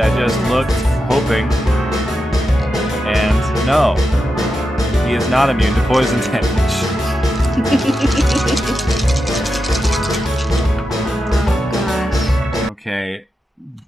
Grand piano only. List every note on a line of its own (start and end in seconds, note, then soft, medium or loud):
0.02 0.65 B2 medium
0.02 0.31 B3 medium
0.02 0.31 D4 medium
0.02 0.31 A4 medium
0.02 0.31 C#5 loud
0.43 0.72 B3 medium
0.43 0.72 D4 medium
0.43 0.72 A4 medium
0.43 0.73 E5 medium
0.84 1.00 B3 medium
0.84 1.00 D4 medium
0.84 1.00 A4 medium
0.84 1.00 E5 medium
1.10 1.19 B3 medium
1.10 1.19 D4 medium
1.10 1.20 A4 medium
1.10 1.20 C#5 medium
1.25 1.54 B3 medium
1.25 1.54 D4 medium
1.25 1.54 A4 medium
1.25 1.55 D5 medium
1.66 2.29 C3 medium
1.66 1.95 A3 medium
1.66 1.95 F#4 medium
1.66 1.95 G#4 medium
1.66 1.95 C5 medium
2.06 2.35 A3 medium
2.06 2.36 F#4 medium
2.06 2.36 G#4 medium
2.06 2.36 D#5 medium
2.48 3.11 C#3 medium
2.48 2.63 B3 medium
2.48 2.64 F4 medium
2.48 2.64 G#4 medium
2.48 2.64 C#5 medium
2.73 2.83 B3 medium
2.73 2.83 F4 medium
2.73 2.83 G#4 medium
2.73 2.83 B4 medium
2.89 3.18 B3 medium
2.89 3.18 F4 medium
2.89 3.18 G#4 medium
2.89 3.18 B4 medium
3.30 3.93 C#3 medium
3.30 3.59 A3 medium
3.30 3.59 C#4 medium
3.30 3.59 F#4 medium
3.30 3.59 C#5 loud
3.71 3.99 A3 medium
3.71 4.00 C#4 medium
3.71 4.00 F#4 medium
3.71 4.00 B4 medium
4.10 4.74 C#3 medium
4.10 4.27 A3 medium
4.10 4.27 D4 medium
4.10 4.27 F4 medium
4.10 4.28 B4 medium
4.36 4.46 A3 medium
4.36 4.46 D4 medium
4.36 4.46 F4 medium
4.36 4.47 B4 medium
4.52 4.81 A3 medium
4.52 4.81 D4 medium
4.52 4.81 F4 medium
4.52 4.82 A4 medium
4.93 5.56 E3 medium
4.93 5.22 G#3 medium
4.93 5.22 E4 medium
4.93 5.22 F#4 medium
4.93 5.23 D5 medium
5.34 5.63 G#3 medium
5.34 5.63 E4 medium
5.34 5.63 F#4 medium
5.34 5.64 B4 medium
5.75 5.91 G#3 medium
5.75 5.91 E4 medium
5.75 5.91 F#4 medium
5.75 5.91 C#5 medium
6.00 6.10 G#3 medium
6.00 6.10 E4 medium
6.00 6.11 F#4 medium
6.00 6.11 D5 medium
6.15 6.44 G#3 medium
6.15 6.45 E4 medium
6.15 6.45 F#4 medium
6.15 6.45 D5 medium
6.56 6.85 A3 medium
6.56 6.85 F#4 medium
6.56 6.86 G#4 medium
6.56 6.86 E5 medium
6.97 7.26 A3 medium
6.97 7.26 F#4 medium
6.97 7.27 G#4 medium
6.97 7.27 E5 medium
7.39 7.54 A3 medium
7.39 7.54 F#4 medium
7.39 7.55 G#4 medium
7.39 7.55 E5 medium
7.64 7.74 A3 medium
7.64 7.74 F#4 medium
7.64 7.74 G#4 medium
7.64 7.74 E5 medium
7.80 8.08 A3 medium
7.80 8.08 F#4 medium
7.80 8.09 G#4 medium
7.80 8.09 E5 medium
8.20 8.83 C#3 medium
8.20 8.49 B3 medium
8.20 8.49 F#4 medium
8.20 8.49 G#4 medium
8.20 8.50 C#5 loud
8.62 8.90 B3 medium
8.62 8.91 F#4 medium
8.62 8.91 G#4 medium
8.62 8.91 C#5 medium
9.02 9.65 C#3 medium
9.02 9.18 B3 medium
9.02 9.18 D4 medium
9.02 9.18 F4 medium
9.02 9.18 C#5 medium
9.27 9.37 B3 medium
9.27 9.37 D4 medium
9.27 9.37 F4 medium
9.27 9.38 D5 medium
9.42 9.71 B3 medium
9.42 9.71 D4 medium
9.42 9.72 F4 medium
9.42 9.72 C#5 medium
9.83 10.12 A3 medium
9.83 10.13 E4 medium
9.83 10.13 G#4 medium
9.83 10.13 B4 medium
10.24 10.53 A3 medium
10.24 10.53 E4 medium
10.24 10.53 G#4 medium
10.24 10.54 C#5 medium
10.64 10.80 A3 medium
10.64 10.80 E4 medium
10.64 10.80 G#4 medium
10.64 10.81 C#5 medium
10.89 11.00 A3 medium
10.89 11.00 E4 medium
10.89 11.00 G#4 medium
10.89 11.00 C#5 medium
11.05 11.34 A3 medium
11.05 11.34 E4 medium
11.05 11.34 G#4 medium
11.05 11.35 B4 medium
11.46 12.09 B2 medium
11.46 11.75 B3 medium
11.46 11.75 D4 medium
11.46 11.75 A4 medium
11.46 11.76 C#5 medium
11.87 12.16 B3 medium
11.87 12.16 D4 medium
11.87 12.16 A4 medium
11.87 12.16 D5 medium
12.27 12.43 B3 medium
12.27 12.43 D4 medium
12.27 12.44 A4 medium
12.27 12.44 C#5 medium
12.52 12.62 B3 medium
12.52 12.62 D4 medium
12.52 12.63 A4 medium
12.52 12.63 C#5 medium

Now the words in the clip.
I just looked, hoping, and no, he is not immune to poison damage. oh gosh. Okay.